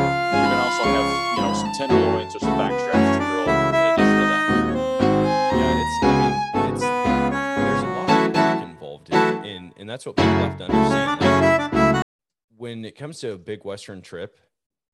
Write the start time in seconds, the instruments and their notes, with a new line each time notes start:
Already playing: bandoneon F4 F5
0.31 grand piano G#1 G#2 F3 G#3 C#4 G#4, string section G#3 C#4 F4, violin G#5
0.45 violin B5
0.84 grand piano C#2 C#3 F3 G#3 C#4 G#4, string section G#3 C#4 F4, violin C#6
1.36 grand piano G#1 G#2 F3 G#3 C#4 G#4, string section G#3 C#4 F4, violin B5
1.65 violin A5
1.89 grand piano F#2 E3 F#3 A3 C#4 F#4, string section A3 E4 F#4
2.41 grand piano C#2 C#3 E3 A3 C#4 F#4, string section A3 E4 F#4, bandoneon A3 A4
2.68 bandoneon B3 B4
2.92 grand piano F#2 E3 F#3 A3 C#4 F#4, string section A3 E4 F#4, bandoneon C#4 C#5
3.19 bandoneon D4 D5
3.46 grand piano C#2 C#3 E3 A3 C#4 F#4, string section A3 E4 F#4, bandoneon E4 E5
3.72 bandoneon E4 E5
3.97 grand piano G#1 G#2 D#3 G#3 C4 F#4, string section G#3 C4 F#4, bandoneon D#4 D#5
4.48 grand piano D#1 D#2 D#3 G#3 C4 F#4, string section G#3 C4 F#4
4.67 bandoneon C#5
4.74 bandoneon C4 C5
4.99 grand piano G#1 G#2 D#3 G#3 C4 F#4, string section G#3 C4 F#4
5.25 violin G#5
5.49 grand piano D#1 D#2 D#3 G#3 C4 F#4, string section G#3 C4 F#4, violin A#5
6.02 grand piano C#2 C#3 G#3 B3 F#4, string section B3 C#4 F#4, violin G#5
6.54 grand piano G#1 G#2 C#3 G#3 B3 F#4, bandoneon A3 A4, string section B3 C#4 F#4
6.81 bandoneon B3 B4
7.04 grand piano C#2 C#3 G#3 B3 F4, string section B3 C#4 F4
7.31 bandoneon C#4 C#5
7.56 grand piano G#1 G#2 C#3 G#3 B3 F4, string section B3 C#4 F4
7.83 bandoneon F#3 F#4
8.08 grand piano E3 F#3 A3, string section C#4 E4 F#4, bandoneon E4 F#4 A4, violin A5
8.34 grand piano E3 F#3 A3, string section C#4 E4 F#4, bandoneon E4 F#4 A4, violin A5
9.12 grand piano E3 F#3 A3, string section C#4 E4 F#4, bandoneon E4 F#4 A4, violin A5
10.18 grand piano F#2 C#3 F#3 A3 E4, string section A3 E4 F#4
10.68 grand piano C#2 C#3 F#3 A3 E4, string section A3 E4 F#4, bandoneon A3
10.72 bandoneon A4
10.90 bandoneon C#4 C#5
11.07 bandoneon D4 D5
11.20 grand piano F#2 C#3 F#3 A3 E4, string section A3 E4 F#4, bandoneon C#4
11.25 bandoneon C#5
11.41 bandoneon E4 E5
11.59 bandoneon D4 D5
11.72 grand piano C#2 C#3 F#3 A3 E4, string section A3 E4 F#4, bandoneon E4 E5
11.94 bandoneon F#4 F#5